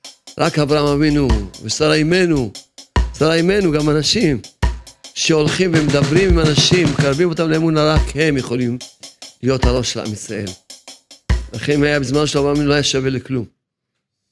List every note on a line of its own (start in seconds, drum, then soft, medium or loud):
0.05 closed hi-hat medium
0.27 closed hi-hat medium
0.46 closed hi-hat medium
0.69 closed hi-hat soft
0.87 closed hi-hat medium
1.10 closed hi-hat soft
1.29 kick loud
1.29 cross-stick loud
1.29 closed hi-hat medium
1.54 closed hi-hat medium
1.71 closed hi-hat medium
1.94 closed hi-hat medium
2.14 closed hi-hat medium
2.36 closed hi-hat medium
2.55 closed hi-hat medium
2.78 closed hi-hat soft
2.96 kick loud
2.96 cross-stick loud
2.96 closed hi-hat medium
3.20 closed hi-hat medium
3.38 closed hi-hat medium
3.61 closed hi-hat soft
3.79 closed hi-hat loud
4.03 closed hi-hat soft
4.21 closed hi-hat medium
4.44 closed hi-hat medium
4.62 kick loud
4.62 cross-stick loud
4.62 closed hi-hat medium
4.87 closed hi-hat medium
5.04 closed hi-hat medium
5.27 closed hi-hat medium
5.46 snare soft
5.74 snare medium
5.88 snare medium
6.02 snare medium
6.16 snare medium
6.30 kick loud
6.44 snare medium
6.58 snare medium
6.71 snare medium
6.85 snare medium
6.99 snare medium
7.12 closed hi-hat loud
7.37 closed hi-hat medium
7.54 closed hi-hat medium
7.77 closed hi-hat soft
7.96 kick loud
7.96 cross-stick loud
7.96 closed hi-hat medium
8.21 closed hi-hat medium
8.39 closed hi-hat medium
8.61 closed hi-hat soft
8.81 closed hi-hat medium
9.03 closed hi-hat medium
9.22 closed hi-hat medium
9.63 kick loud
9.63 cross-stick loud
9.63 closed hi-hat medium
9.87 closed hi-hat medium
10.05 closed hi-hat medium
10.28 closed hi-hat soft
10.47 closed hi-hat loud
10.70 closed hi-hat medium
10.88 closed hi-hat medium
11.11 closed hi-hat soft
11.29 kick loud
11.29 cross-stick loud
11.29 closed hi-hat loud
11.54 closed hi-hat medium
11.71 closed hi-hat medium
11.94 closed hi-hat soft
12.14 closed hi-hat medium
12.36 closed hi-hat medium
12.55 closed hi-hat medium